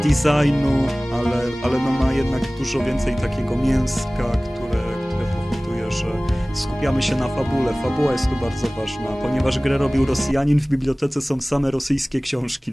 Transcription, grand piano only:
0.00 0.11 C#3 medium
0.00 0.11 F3 medium
0.00 0.11 G#3 medium
0.10 0.47 A#3 medium
0.30 0.66 F4 medium
0.49 0.85 A#3 medium
0.68 1.04 F4 medium
0.87 1.24 A#3 medium
1.06 1.43 F4 soft
1.25 1.62 A#3 medium
1.44 1.82 F4 medium
1.63 2.01 A#3 medium
1.83 2.20 F4 medium
2.02 2.39 A#3 medium
2.22 2.59 F4 medium
2.41 2.78 A#3 medium
2.60 2.97 F4 medium
2.80 3.17 A#3 medium
2.99 3.18 F4 medium
3.18 3.55 G#3 medium
3.37 3.74 F4 medium
3.56 3.93 G#3 medium
3.76 4.13 F4 medium
3.95 4.32 G#3 medium
4.14 4.52 F4 soft
4.34 4.71 G#3 soft
4.53 4.91 F4 medium
4.72 5.10 G#3 medium
4.93 5.30 F4 soft
5.12 5.49 G#3 soft
5.31 5.69 F4 soft
5.50 5.88 G#3 medium
5.70 6.08 F4 soft
5.90 6.27 G#3 soft
6.10 6.28 F4 soft
6.29 6.67 G#3 medium
6.49 6.86 D#4 medium
6.69 7.06 G#3 medium
6.88 7.25 D#4 soft
7.07 7.45 G#3 medium
7.27 7.64 D#4 soft
7.47 7.84 G#3 medium
7.66 8.04 D#4 medium
7.85 8.23 G#3 medium
8.06 8.42 D#4 medium
8.25 8.62 G#3 medium
8.44 8.81 D#4 soft
8.63 9.00 G#3 medium
8.82 9.19 D#4 medium
9.02 9.39 G#3 soft
9.21 9.39 D#4 medium
9.40 10.31 C#4 medium
9.60 9.77 C#3 medium
9.79 9.97 C#3 medium
9.98 10.31 C#3 soft
10.18 10.31 F3 medium

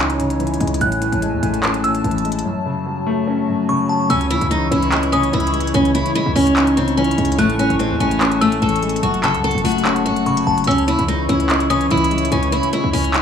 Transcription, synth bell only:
0.81 1.80 F#6 loud
1.84 2.03 E6 medium
3.69 3.88 C#6 medium
3.89 4.09 A5 medium
4.10 5.09 E6 loud
5.13 5.32 D#6 medium
7.39 8.38 F#6 loud
8.41 8.61 E6 medium
10.27 10.46 C#6 medium
10.47 10.66 A5 medium
10.68 11.66 E6 loud
11.70 11.90 D#6 medium

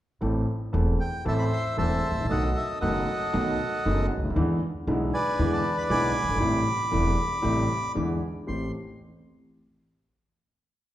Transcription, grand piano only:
0.21 0.43 A1 medium
0.21 0.44 A2 medium
0.21 0.43 E3 medium
0.21 0.43 A3 soft
0.21 0.44 C4 soft
0.21 0.44 A4 medium
0.73 0.95 E1 medium
0.73 0.95 E2 medium
0.73 0.95 E3 soft
0.73 0.95 A3 soft
0.73 0.95 C4 soft
0.73 0.95 A4 medium
1.25 1.47 A1 medium
1.25 1.48 A2 medium
1.25 1.47 E3 medium
1.25 1.47 A3 medium
1.25 1.48 C4 medium
1.25 1.48 A4 medium
1.77 2.00 E1 medium
1.77 2.00 E2 medium
1.77 1.99 E3 soft
1.77 2.00 A3 soft
1.77 2.00 C4 soft
1.77 2.00 A4 medium
2.10 2.17 G#1 soft
2.16 2.23 A1 soft
2.23 2.30 A#1 soft
2.29 2.52 B1 medium
2.29 2.52 B2 medium
2.29 2.52 D#3 medium
2.29 2.52 A3 soft
2.29 2.52 B3 soft
2.29 2.52 F#4 medium
2.82 3.04 F#1 medium
2.82 3.04 F#2 medium
2.82 3.04 D#3 medium
2.82 3.04 A3 soft
2.82 3.04 B3 medium
2.82 3.04 F#4 medium
3.33 3.55 B1 medium
3.33 3.55 B2 medium
3.33 3.55 D#3 medium
3.33 3.55 A3 medium
3.33 3.55 B3 medium
3.33 3.56 F#4 medium
3.86 4.07 F#1 medium
3.86 4.07 F#2 medium
3.86 4.07 D#3 medium
3.86 4.07 A3 medium
3.86 4.07 B3 soft
3.86 4.07 F#4 medium
4.18 4.24 C#2 soft
4.25 4.31 D2 soft
4.31 4.37 D#2 medium
4.36 4.58 E2 medium
4.36 4.58 D3 medium
4.36 4.58 E3 medium
4.36 4.58 G#3 medium
4.36 4.58 B3 medium
4.36 4.58 E4 medium
4.87 5.10 B1 medium
4.87 5.10 B2 medium
4.87 5.09 D3 medium
4.87 5.10 G#3 soft
4.87 5.10 B3 medium
4.87 5.10 E4 medium
5.39 5.61 E2 medium
5.39 5.61 D3 medium
5.39 5.61 E3 medium
5.39 5.61 G#3 medium
5.39 5.61 B3 medium
5.39 5.61 E4 medium
5.90 6.12 B1 medium
5.90 6.12 B2 medium
5.90 6.12 D3 medium
5.90 6.12 G#3 medium
5.90 6.12 B3 medium
5.90 6.12 E4 medium
6.23 6.29 F#1 soft
6.28 6.35 G1 soft
6.35 6.41 G#1 soft
6.40 6.62 A1 medium
6.40 6.62 A2 medium
6.40 6.62 C3 medium
6.40 6.62 G3 soft
6.40 6.62 A3 medium
6.40 6.62 E4 medium
6.91 7.14 E1 medium
6.91 7.13 E2 medium
6.91 7.13 C3 medium
6.91 7.14 G3 soft
6.91 7.14 A3 medium
6.91 7.14 E4 medium
7.42 7.65 A1 medium
7.42 7.65 A2 medium
7.42 7.65 C3 medium
7.42 7.65 G3 medium
7.42 7.65 A3 medium
7.42 7.65 E4 medium
7.95 8.18 E2 medium
7.95 8.17 D3 soft
7.95 8.18 E3 medium
7.95 8.18 G#3 medium
7.95 8.18 B3 soft
7.95 8.18 E4 medium
8.47 8.69 A1 soft
8.47 8.69 A3 soft
8.47 8.69 C4 soft
8.47 8.69 G4 soft

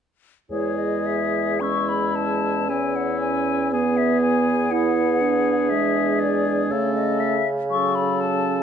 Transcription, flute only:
0.51 0.80 C#5 soft
0.78 1.08 D#5 soft
1.06 1.62 E5 soft
1.60 1.90 C#6 soft
1.89 2.17 B5 soft
2.15 2.71 A5 soft
2.69 2.97 G#5 soft
2.96 3.20 F#5 soft
3.20 3.71 G#5 soft
3.73 3.99 G#5 medium
3.97 4.21 E5 soft
4.21 4.72 G#5 medium
4.71 5.71 F#5 medium
5.69 6.21 E5 medium
6.20 6.69 D5 medium
6.70 6.94 C#5 soft
6.94 7.21 D#5 soft
7.20 7.48 E5 soft
7.71 7.97 C#6 medium
7.95 8.22 B5 soft
8.20 8.62 A5 medium

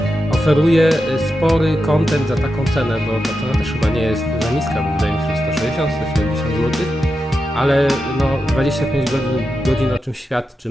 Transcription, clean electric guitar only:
0.00 1.48 G#2 medium
0.00 1.50 G#3 medium
0.00 0.63 C4 soft
0.00 0.32 G#4 soft
0.05 0.62 D#4 medium
0.34 0.90 G#4 medium
0.62 1.20 D#4 medium
0.92 2.06 G#4 medium
1.20 1.77 D#4 medium
1.49 3.82 G#2 medium
1.77 2.36 D#4 soft
2.07 2.65 G#4 medium
2.37 2.95 D#4 soft
2.66 3.23 G#4 medium
2.95 3.52 D#4 medium
3.24 3.88 G#4 medium
3.53 4.11 D#4 medium
3.83 6.15 D#3 medium
4.12 4.69 D#4 soft
4.40 4.98 G4 medium
4.69 5.28 D#4 medium
4.99 5.57 G4 medium
5.28 5.86 D#4 medium
5.58 6.72 G4 medium
5.86 6.44 D#4 soft
6.16 9.66 D#3 medium
6.45 7.03 D#4 medium
6.74 7.31 G4 medium
7.03 7.61 D#4 soft
7.32 7.90 G4 medium
7.61 8.20 D#4 medium
7.91 8.55 G4 medium
8.20 8.78 D#4 medium
8.50 9.97 G#2 medium
8.79 9.37 D#4 medium
9.08 9.65 G#4 medium
9.37 9.94 D#4 medium
9.66 9.97 G#4 medium

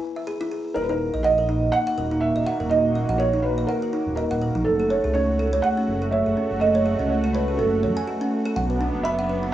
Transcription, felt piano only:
0.74 0.83 A#4 loud
0.82 0.90 B4 medium
0.89 1.25 A#4 loud
1.23 1.74 D#5 loud
1.72 2.23 F#5 loud
2.21 2.67 E5 loud
2.69 3.20 D#5 loud
3.18 3.42 C#5 loud
3.43 3.68 B4 loud
3.67 4.14 A#4 loud
4.16 4.67 A#4 medium
4.65 5.16 A4 medium
5.13 5.64 C#5 loud
5.62 6.08 F#5 loud
6.11 6.62 E5 medium
6.60 7.11 D#5 loud
7.08 7.34 C#5 medium
7.33 7.59 B4 medium
7.57 8.27 A4 medium
9.03 9.54 E5 loud

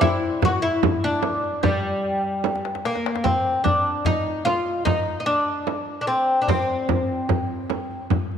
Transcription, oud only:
0.01 0.44 E4 loud
0.45 0.62 F#4 medium
0.62 1.04 E4 loud
1.04 1.66 D4 medium
1.63 2.67 G3 medium
2.86 3.27 A#3 medium
3.24 3.64 C4 medium
3.64 4.05 D4 medium
4.06 4.45 D#4 medium
4.45 4.85 F4 medium
4.85 5.19 D#4 medium
5.20 5.26 D#4 medium
5.26 6.00 D4 medium
6.01 6.07 D4 medium
6.07 6.39 C4 medium
6.42 6.49 D4 medium
6.48 8.07 C4 medium

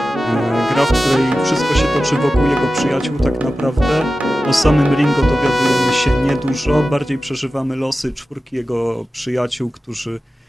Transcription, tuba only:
0.00 0.12 C#2 medium
0.31 0.64 F#1 medium
0.89 1.13 B1 medium
1.32 1.56 F#2 loud
1.75 2.07 B1 medium
2.34 2.57 B1 medium
2.76 3.00 F#2 loud
3.20 3.52 B1 loud
3.78 4.02 F#1 medium
4.22 4.45 C#2 loud
4.64 4.96 F#1 loud
5.22 5.46 B1 medium
5.64 5.88 F#2 medium
6.07 6.39 B1 medium
6.65 6.88 B1 medium

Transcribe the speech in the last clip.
e, gra, w której wszystko się toczy wokół jego przyjaciół tak naprawdę. O samym Ringo dowiadujemy się niedużo, bardziej przeżywamy losy czwórki jego przyjaciół, którzy